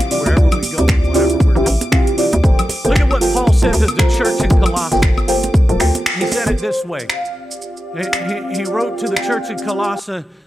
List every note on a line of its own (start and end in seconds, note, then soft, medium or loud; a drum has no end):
0.00 6.59 D6 medium
0.00 closed hi-hat medium
0.00 muted conga medium
0.00 shaker soft
0.10 0.27 C4 medium
0.10 0.27 E4 medium
0.10 0.27 F4 medium
0.10 0.27 G4 medium
0.10 0.27 D5 medium
0.10 open hi-hat loud
0.10 shaker medium
0.26 0.34 D2 medium
0.26 closed hi-hat medium
0.26 high conga medium
0.26 shaker soft
0.36 0.48 D2 loud
0.36 0.53 C4 medium
0.36 0.53 E4 medium
0.36 0.53 F4 medium
0.36 0.53 G4 medium
0.36 0.53 D5 loud
0.36 kick loud
0.36 shaker soft
0.52 closed hi-hat soft
0.52 muted conga soft
0.52 low conga medium
0.52 high woodblock medium
0.52 shaker soft
0.63 open hi-hat loud
0.63 high conga medium
0.63 shaker medium
0.77 1.36 D2 medium
0.77 1.12 C4 medium
0.77 1.12 E4 medium
0.77 1.12 F4 medium
0.77 1.12 G4 medium
0.77 1.12 D5 medium
0.77 closed hi-hat medium
0.77 shaker soft
0.88 finger snap loud
0.88 kick loud
0.88 muted conga medium
0.88 shaker soft
1.04 high conga medium
1.04 shaker soft
1.14 1.52 C4 loud
1.14 1.52 E4 medium
1.14 1.52 F4 medium
1.14 1.52 G4 medium
1.14 1.52 D5 loud
1.14 open hi-hat loud
1.14 shaker medium
1.30 closed hi-hat medium
1.30 shaker soft
1.40 kick loud
1.40 muted conga soft
1.40 high conga medium
1.40 shaker soft
1.55 1.63 A1 loud
1.55 1.67 C4 medium
1.55 1.67 E4 medium
1.55 1.67 F4 medium
1.55 1.67 G4 medium
1.55 1.67 E5 loud
1.55 shaker soft
1.66 1.77 A1 loud
1.66 open hi-hat loud
1.66 shaker medium
1.81 closed hi-hat medium
1.81 muted conga medium
1.81 high conga medium
1.81 shaker soft
1.91 2.14 C4 loud
1.91 2.15 E4 medium
1.91 2.15 F4 medium
1.91 2.15 G4 medium
1.91 2.15 F5 loud
1.91 finger snap loud
1.91 kick loud
1.91 shaker soft
2.07 closed hi-hat medium
2.07 shaker soft
2.17 2.34 C4 medium
2.17 2.34 E4 medium
2.17 2.34 F4 medium
2.17 2.34 G4 medium
2.17 2.34 D5 medium
2.17 open hi-hat loud
2.17 shaker medium
2.33 2.41 D2 medium
2.33 closed hi-hat medium
2.33 muted conga soft
2.33 high conga medium
2.33 shaker soft
2.43 2.55 G1 loud
2.43 2.59 F4 medium
2.43 2.60 A4 medium
2.43 2.60 A#4 medium
2.43 2.60 C5 medium
2.43 2.60 G5 loud
2.43 kick loud
2.43 shaker soft
2.59 closed hi-hat medium
2.59 low conga loud
2.59 high woodblock medium
2.59 shaker soft
2.69 open hi-hat loud
2.69 muted conga medium
2.69 high conga medium
2.69 shaker medium
2.84 3.43 G1 medium
2.84 3.18 F4 medium
2.84 3.19 A4 medium
2.84 3.19 A#4 medium
2.84 3.19 C5 medium
2.84 3.19 G5 medium
2.84 closed hi-hat medium
2.84 shaker soft
2.95 finger snap loud
2.95 kick loud
2.95 shaker soft
3.11 high conga medium
3.11 high woodblock medium
3.11 shaker soft
3.21 3.58 F4 loud
3.21 3.59 A4 medium
3.21 3.59 A#4 medium
3.21 3.59 C5 medium
3.21 3.59 G5 loud
3.21 open hi-hat loud
3.21 muted conga medium
3.21 shaker medium
3.37 closed hi-hat medium
3.37 shaker soft
3.47 kick loud
3.47 high conga medium
3.47 shaker soft
3.62 3.70 D1 loud
3.62 3.74 F4 medium
3.62 3.74 A4 medium
3.62 3.74 A#4 medium
3.62 3.74 C5 medium
3.62 3.74 A5 loud
3.62 muted conga medium
3.62 shaker soft
3.73 3.84 D2 loud
3.73 open hi-hat medium
3.73 shaker medium
3.88 closed hi-hat medium
3.88 high conga medium
3.88 high woodblock medium
3.88 shaker soft
3.98 4.21 F4 loud
3.98 4.21 A4 medium
3.98 4.22 A#4 medium
3.98 4.22 C5 medium
3.98 4.22 A#5 loud
3.98 finger snap loud
3.98 kick loud
3.98 shaker soft
4.14 closed hi-hat medium
4.14 muted conga medium
4.14 shaker soft
4.24 4.40 F4 medium
4.24 4.41 A4 medium
4.24 4.41 A#4 medium
4.24 4.41 C5 medium
4.24 4.41 G5 medium
4.24 open hi-hat loud
4.24 shaker medium
4.40 4.48 G1 medium
4.40 closed hi-hat medium
4.40 high conga medium
4.40 shaker soft
4.50 4.62 G1 loud
4.50 4.66 F4 medium
4.50 4.66 A4 medium
4.50 4.67 A#4 medium
4.50 4.67 C5 medium
4.50 4.67 G5 medium
4.50 kick loud
4.50 muted conga medium
4.50 shaker soft
4.65 closed hi-hat medium
4.65 low conga medium
4.65 high woodblock medium
4.65 shaker soft
4.76 open hi-hat loud
4.76 high conga medium
4.76 shaker medium
4.91 5.50 G1 medium
4.91 5.25 F4 medium
4.91 5.25 A4 medium
4.91 5.26 A#4 medium
4.91 5.26 C5 medium
4.91 5.26 G5 medium
4.91 closed hi-hat medium
4.91 shaker soft
5.02 finger snap loud
5.02 kick loud
5.02 muted conga medium
5.02 shaker soft
5.18 high conga medium
5.18 high woodblock medium
5.18 shaker soft
5.28 5.65 F4 loud
5.28 5.65 A4 medium
5.28 5.66 A#4 medium
5.28 5.66 C5 medium
5.28 5.66 G5 loud
5.28 open hi-hat loud
5.28 shaker medium
5.43 closed hi-hat medium
5.43 muted conga medium
5.43 shaker soft
5.54 kick loud
5.54 high conga medium
5.54 shaker soft
5.69 5.77 D1 loud
5.69 5.77 F4 medium
5.69 5.78 A4 medium
5.69 5.78 A#4 medium
5.69 5.78 C5 medium
5.69 5.78 A5 loud
5.69 closed hi-hat soft
5.69 shaker soft
5.79 5.91 D2 loud
5.79 6.02 F4 medium
5.79 6.03 A4 medium
5.79 6.03 A#4 medium
5.79 6.03 C5 medium
5.79 6.03 G5 loud
5.79 finger snap medium
5.79 open hi-hat loud
5.79 shaker medium
5.95 closed hi-hat medium
5.95 muted conga medium
5.95 high conga medium
5.95 shaker soft
6.06 finger snap loud
6.06 shaker soft
6.21 6.55 F4 medium
6.21 6.55 A4 medium
6.21 6.55 A#4 medium
6.21 6.55 C5 medium
6.21 6.55 G5 medium
6.21 closed hi-hat medium
6.21 shaker soft
6.32 open hi-hat loud
6.32 muted conga medium
6.32 shaker medium
6.46 6.55 G1 loud
6.46 closed hi-hat medium
6.46 high conga medium
6.46 shaker soft
6.57 9.99 C4 medium
6.57 9.99 F4 medium
6.57 9.99 G4 medium
6.57 6.80 C5 loud
6.57 9.99 D5 medium
6.57 9.99 F5 medium
6.57 shaker soft
6.73 shaker soft
6.99 shaker medium
7.09 7.43 F5 medium
7.09 finger snap loud
7.09 shaker soft
7.25 shaker soft
7.51 shaker medium
7.62 shaker medium
7.77 shaker soft
7.87 8.56 F5 medium
8.03 shaker medium
8.13 finger snap loud
8.13 shaker medium
8.29 shaker soft
8.55 shaker medium
8.64 8.87 D5 medium
8.64 shaker soft
8.80 shaker soft
9.06 shaker medium
9.16 9.50 G5 medium
9.16 finger snap loud
9.16 shaker soft
9.32 shaker soft
9.58 shaker medium
9.69 shaker soft
9.84 shaker soft
9.94 9.99 G5 medium